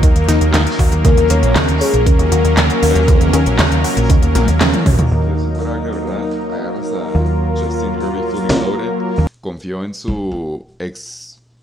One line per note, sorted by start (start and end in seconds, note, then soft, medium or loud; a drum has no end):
0.00 0.15 D#2 loud
0.00 0.21 D#3 medium
0.00 1.01 F#3 medium
0.00 5.07 A#3 medium
0.00 1.01 D#4 medium
0.00 1.01 A#4 medium
0.00 kick loud
0.00 closed hi-hat medium
0.16 0.27 D#2 medium
0.16 closed hi-hat soft
0.28 0.40 D#2 loud
0.28 0.47 D#4 loud
0.28 snare soft
0.28 closed hi-hat medium
0.41 0.53 D#2 medium
0.41 closed hi-hat soft
0.54 0.65 D#2 loud
0.54 0.72 D#3 loud
0.54 snare loud
0.54 clap medium
0.54 closed hi-hat medium
0.67 closed hi-hat soft
0.79 0.91 D#2 loud
0.79 0.98 F#4 medium
0.79 kick medium
0.79 open hi-hat medium
0.92 1.04 D#2 medium
0.92 closed hi-hat soft
1.05 1.16 D#2 loud
1.05 1.16 C#3 loud
1.05 5.07 F#3 medium
1.05 5.07 C#4 medium
1.05 1.32 A#4 loud
1.05 5.08 A#4 medium
1.05 kick loud
1.05 closed hi-hat medium
1.17 1.29 D#2 medium
1.17 closed hi-hat soft
1.30 1.42 D#2 loud
1.30 1.41 A#3 loud
1.30 1.57 C#5 loud
1.30 closed hi-hat medium
1.43 1.55 A#1 medium
1.43 closed hi-hat soft
1.55 1.67 D#2 loud
1.55 1.67 C#3 loud
1.55 1.82 A#4 loud
1.55 snare loud
1.55 clap loud
1.55 closed hi-hat medium
1.68 1.80 D#2 medium
1.68 closed hi-hat soft
1.81 1.99 C#4 medium
1.81 2.06 G#4 loud
1.81 open hi-hat medium
1.94 2.05 A#1 medium
1.94 closed hi-hat soft
2.06 2.18 D#2 loud
2.06 2.25 C#3 medium
2.06 4.57 A#4 loud
2.06 kick loud
2.06 closed hi-hat medium
2.19 2.31 D#2 medium
2.19 closed hi-hat soft
2.32 2.43 D#2 loud
2.32 2.43 F#4 medium
2.32 closed hi-hat medium
2.44 2.56 D#2 medium
2.44 closed hi-hat soft
2.57 2.69 D#2 loud
2.57 2.76 C#3 medium
2.57 snare loud
2.57 clap loud
2.57 closed hi-hat medium
2.70 closed hi-hat soft
2.83 2.94 D#2 medium
2.83 3.01 A#3 medium
2.83 open hi-hat medium
2.95 3.07 D#2 medium
2.95 closed hi-hat soft
3.08 3.20 D#2 loud
3.08 3.26 C#3 medium
3.08 kick loud
3.08 closed hi-hat medium
3.21 3.32 D#2 medium
3.21 closed hi-hat soft
3.33 3.45 D#2 medium
3.33 3.52 C#4 loud
3.33 closed hi-hat loud
3.46 3.58 A#1 medium
3.46 closed hi-hat soft
3.59 3.70 D#2 loud
3.59 3.77 C#3 loud
3.59 snare loud
3.59 clap loud
3.59 closed hi-hat medium
3.72 3.83 D#2 medium
3.72 closed hi-hat soft
3.84 4.03 F#4 medium
3.84 open hi-hat medium
3.97 4.09 A#1 medium
3.97 closed hi-hat soft
4.10 4.21 D#2 loud
4.10 4.21 C#3 loud
4.10 kick loud
4.10 closed hi-hat medium
4.22 4.34 D#2 medium
4.22 closed hi-hat soft
4.35 4.47 A#1 loud
4.35 4.46 A#3 loud
4.35 snare soft
4.35 closed hi-hat loud
4.35 high tom medium
4.48 4.60 D#2 medium
4.48 closed hi-hat soft
4.61 4.72 D#2 loud
4.61 4.72 C#3 loud
4.61 snare loud
4.61 clap loud
4.61 closed hi-hat medium
4.61 mid tom medium
4.73 closed hi-hat soft
4.73 mid tom medium
4.86 4.98 D#2 medium
4.86 5.04 C#4 medium
4.86 kick medium
4.86 mid tom loud
4.86 open hi-hat medium
4.99 5.10 D#2 medium
4.99 closed hi-hat soft
4.99 mid tom medium
5.11 7.12 D#2 medium
5.11 9.27 F#3 medium
5.11 9.27 A#3 medium
5.11 7.13 D#4 medium
5.11 9.27 A#4 medium
7.15 9.16 D#2 medium
7.15 9.16 F4 medium
9.18 9.27 D#2 medium
9.18 9.27 C#4 medium